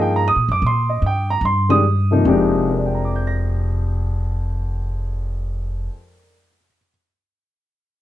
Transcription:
0.00 0.33 G2 medium
0.00 0.22 F3 medium
0.00 0.22 A#3 medium
0.00 0.22 D#4 medium
0.00 0.23 G#4 medium
0.00 0.12 G5 medium
0.16 0.26 A#5 medium
0.28 0.51 D#6 medium
0.36 0.48 A#2 medium
0.49 0.61 F#2 medium
0.49 0.63 D6 medium
0.62 0.99 A#2 medium
0.67 0.90 C6 medium
0.89 1.02 D#5 medium
1.02 1.39 G2 medium
1.06 1.30 G5 medium
1.30 1.43 A#5 medium
1.41 2.22 G2 medium
1.45 1.70 C6 medium
1.69 1.82 D#3 medium
1.69 1.82 G#3 soft
1.69 1.83 D4 medium
1.69 1.83 G4 medium
1.69 1.78 D#6 medium
2.11 2.24 C3 medium
2.11 2.67 F3 medium
2.11 2.67 A#3 medium
2.11 2.67 D#4 medium
2.25 5.87 F1 medium
2.25 5.90 F2 medium
2.25 5.91 C3 medium
2.25 5.92 G#3 medium
2.25 5.93 D4 medium
2.25 5.93 G4 medium
2.70 6.32 A#4 soft
2.77 6.39 D5 soft
2.86 6.47 G5 soft
2.95 6.56 A#5 soft
3.05 6.66 D6 soft
3.16 6.77 G6 soft
3.27 6.89 A#6 soft

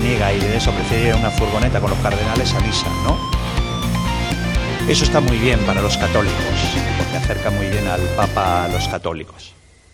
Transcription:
0.00 0.14 G2 medium
0.00 0.14 D3 medium
0.00 0.15 G4 medium
0.15 0.33 G1 loud
0.15 0.39 G2 medium
0.15 0.39 D3 medium
0.15 0.40 G3 loud
0.40 0.57 G1 medium
0.40 0.63 G2 medium
0.40 0.63 D3 medium
0.40 0.54 F5 medium
0.40 snare loud
0.40 open hi-hat medium
0.56 0.68 G5 loud
0.65 0.81 G1 medium
0.65 0.88 G2 loud
0.65 0.89 D3 loud
0.65 0.89 G3 loud
0.65 0.79 F5 medium
0.65 kick medium
0.79 0.90 G5 medium
0.89 1.21 G1 medium
0.89 1.12 G2 medium
0.89 1.12 D3 medium
0.89 1.03 F5 medium
0.89 open hi-hat medium
1.05 1.16 G5 loud
1.14 1.36 G2 medium
1.14 1.36 D3 medium
1.14 1.63 F5 medium
1.14 kick medium
1.14 snare soft
1.38 1.54 F1 medium
1.38 1.61 F2 medium
1.38 1.61 C3 medium
1.38 1.62 F3 loud
1.38 kick loud
1.38 open hi-hat medium
1.62 1.78 F1 medium
1.62 1.85 F2 medium
1.62 1.85 C3 medium
1.62 kick medium
1.87 2.03 F1 loud
1.87 2.09 F2 medium
1.87 2.10 C3 medium
1.87 open hi-hat medium
2.11 2.27 F1 medium
2.11 2.34 F2 medium
2.11 2.35 C3 medium
2.11 2.35 F3 medium
2.11 2.24 G5 loud
2.25 2.36 C6 loud
2.35 2.52 F1 loud
2.35 2.57 F2 medium
2.35 2.58 C3 medium
2.35 snare loud
2.35 open hi-hat medium
2.39 2.49 G5 medium
2.51 2.61 C6 medium
2.60 2.76 F1 medium
2.60 2.83 F2 loud
2.60 2.84 C3 loud
2.60 2.84 F3 loud
2.60 2.73 G5 loud
2.60 kick medium
2.74 2.85 C6 medium
2.83 3.16 F1 medium
2.83 3.07 F2 medium
2.83 3.07 C3 medium
2.83 3.33 C6 loud
2.83 open hi-hat medium
3.09 3.31 F2 medium
3.09 3.31 C3 medium
3.09 kick medium
3.32 3.49 A#1 medium
3.32 3.56 A#2 loud
3.32 3.56 F3 loud
3.32 3.57 A#3 loud
3.32 kick loud
3.32 open hi-hat medium
3.57 3.73 A#1 medium
3.57 3.79 A#2 medium
3.57 3.80 F3 medium
3.57 3.82 D6 loud
3.57 kick medium
3.81 3.98 A#1 loud
3.81 4.04 A#2 medium
3.81 4.04 F3 medium
3.81 open hi-hat medium
3.96 4.08 C6 medium
4.05 4.21 A#1 loud
4.05 4.29 A#2 medium
4.05 4.30 F3 loud
4.05 4.30 A#3 loud
4.05 4.19 A#5 medium
4.19 4.32 F5 loud
4.30 4.46 A#1 loud
4.30 4.53 A#2 medium
4.30 4.53 F3 medium
4.30 4.43 G5 medium
4.30 snare loud
4.30 open hi-hat medium
4.44 4.56 D5 medium
4.54 4.71 A#1 medium
4.54 4.78 A#2 medium
4.54 4.79 F3 loud
4.54 4.79 A#3 loud
4.54 4.68 C5 medium
4.54 kick medium
4.68 4.80 G4 loud
4.79 5.11 A#1 medium
4.79 5.02 A#2 medium
4.79 5.02 F3 medium
4.79 5.27 F4 loud
4.79 open hi-hat medium
5.04 5.27 A#2 medium
5.04 5.27 F3 medium
5.04 kick medium
5.04 snare soft
5.28 5.44 C2 loud
5.28 5.52 C3 medium
5.28 5.52 G3 medium
5.28 5.52 C4 loud
5.28 kick loud
5.28 open hi-hat medium
5.53 5.69 C2 medium
5.53 5.76 C3 medium
5.53 5.76 G3 medium
5.53 5.65 C5 loud
5.53 kick medium
5.66 5.79 A#4 medium
5.77 5.93 C2 medium
5.77 6.00 C3 medium
5.77 6.00 G3 loud
5.77 5.90 C5 medium
5.77 open hi-hat medium
5.91 6.01 F5 loud
6.01 6.17 E2 loud
6.01 6.25 C3 medium
6.01 6.25 G3 medium
6.01 6.26 C4 medium
6.01 6.15 C5 medium
6.15 6.27 D5 medium
6.25 6.41 F1 loud
6.25 6.49 F2 medium
6.25 6.49 C3 medium
6.25 6.50 F3 loud
6.25 6.38 F5 medium
6.25 snare medium
6.39 6.52 D5 loud
6.39 snare medium
6.49 6.66 F1 medium
6.49 6.74 F2 loud
6.49 6.74 C3 loud
6.49 6.74 F3 loud
6.49 6.63 F5 medium
6.64 6.76 G5 loud
6.64 snare medium
6.73 7.06 F1 medium
6.73 6.97 F2 medium
6.73 6.97 C3 loud
6.73 6.98 A#4 medium
6.73 6.88 F5 loud
6.73 snare loud
6.89 7.00 G5 loud
7.00 7.22 F2 medium
7.00 7.22 C3 medium
7.00 7.07 C5 medium
7.00 7.24 G5 loud
7.00 snare medium
7.13 snare medium
7.23 7.40 G1 medium
7.23 7.74 D5 medium
7.23 kick loud
7.23 open hi-hat medium
7.47 7.63 G1 medium
7.47 open hi-hat medium
7.72 7.88 G1 medium
7.72 8.23 C5 medium
7.72 open hi-hat medium
7.96 8.12 F1 medium
7.96 open hi-hat soft
8.21 8.37 G1 medium
8.21 8.45 D5 medium
8.21 snare loud
8.21 open hi-hat medium
8.46 8.61 F2 medium
8.46 8.69 F5 medium
8.46 open hi-hat medium
8.70 8.86 G1 medium
8.70 8.93 G5 medium
8.70 open hi-hat medium

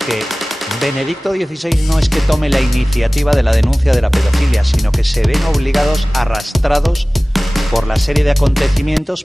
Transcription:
0.01 snare medium
0.11 kick loud
0.11 snare loud
0.11 closed hi-hat medium
0.21 snare medium
0.31 snare loud
0.31 closed hi-hat medium
0.41 snare medium
0.51 kick loud
0.51 snare loud
0.51 closed hi-hat medium
0.61 snare medium
0.71 snare loud
0.71 closed hi-hat medium
0.81 snare medium
1.72 3.31 G1 medium
1.72 kick loud
1.72 closed hi-hat medium
1.72 crash loud
1.92 closed hi-hat medium
2.02 kick loud
2.12 snare medium
2.12 closed hi-hat medium
2.32 kick medium
2.32 closed hi-hat medium
2.52 snare loud
2.52 closed hi-hat medium
2.73 closed hi-hat medium
2.93 closed hi-hat medium
3.13 closed hi-hat soft
3.18 closed hi-hat medium
3.33 4.72 C2 medium
3.33 kick loud
3.33 closed hi-hat medium
3.53 closed hi-hat medium
3.63 kick loud
3.73 closed hi-hat medium
3.93 kick medium
3.93 closed hi-hat medium
4.13 snare loud
4.13 closed hi-hat medium
4.34 snare medium
4.34 closed hi-hat medium
4.54 closed hi-hat medium
4.74 6.33 F1 medium
4.74 kick medium
4.74 closed hi-hat soft
4.79 closed hi-hat medium
4.94 kick loud
4.94 closed hi-hat medium
5.14 closed hi-hat medium
5.24 kick loud
5.34 snare medium
5.34 closed hi-hat medium
5.54 kick medium
5.54 closed hi-hat medium
5.74 snare loud
5.74 closed hi-hat medium
5.95 closed hi-hat medium
6.15 closed hi-hat medium
6.35 closed hi-hat soft
6.40 closed hi-hat medium
6.55 8.14 D1 medium
6.55 kick loud
6.55 closed hi-hat medium
6.75 closed hi-hat medium
6.85 kick loud
6.95 closed hi-hat medium
7.15 kick medium
7.15 closed hi-hat medium
7.36 snare loud
7.36 closed hi-hat medium
7.56 snare medium
7.56 closed hi-hat medium
7.76 closed hi-hat medium
7.96 kick medium
7.96 closed hi-hat soft
8.01 closed hi-hat medium
8.16 8.98 G1 medium
8.16 kick loud
8.16 closed hi-hat medium
8.36 closed hi-hat medium
8.46 kick loud
8.56 snare medium
8.56 closed hi-hat medium
8.77 kick medium
8.77 closed hi-hat medium

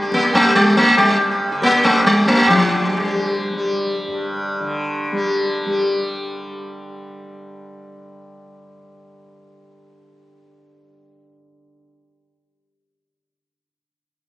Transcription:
0.00 0.98 G2 medium
0.00 1.51 D3 medium
0.00 0.46 G3 medium
0.00 0.22 G4 soft
0.12 0.35 A#3 loud
0.12 tabla ke medium
0.23 0.43 G4 soft
0.33 0.55 A3 loud
0.33 tabla tin medium
0.33 tabla ge medium
0.45 2.05 G3 medium
0.45 0.65 G4 soft
0.55 0.77 G3 medium
0.55 tabla na medium
0.66 0.86 G4 soft
0.76 0.97 A3 loud
0.76 tabla ke medium
0.87 1.07 G4 soft
0.97 4.07 G2 medium
0.97 1.18 G3 medium
0.97 tabla na loud
0.97 tabla ge loud
1.10 1.19 G4 soft
1.21 1.30 G4 soft
1.31 1.51 G4 soft
1.52 2.48 D3 medium
1.52 1.72 G4 soft
1.62 1.85 A#3 loud
1.62 tabla ke medium
1.73 1.93 G4 soft
1.83 2.06 A3 medium
1.83 tabla tin medium
1.83 tabla ge medium
1.94 2.14 G4 soft
2.05 3.01 G3 medium
2.05 2.27 G3 medium
2.05 tabla na medium
2.16 2.36 G4 soft
2.26 2.49 A3 loud
2.26 tabla ke medium
2.37 2.57 G4 soft
2.47 4.60 D3 medium
2.47 2.78 E3 medium
2.47 tabla na loud
2.47 tabla ge loud
2.78 2.90 F3 medium
2.90 3.03 F#3 medium
3.01 3.53 G3 medium
3.01 4.16 G3 medium
3.53 5.12 G3 medium
4.07 11.22 G2 medium
4.60 11.75 D3 medium
5.12 5.66 G3 medium
5.66 12.20 G3 medium

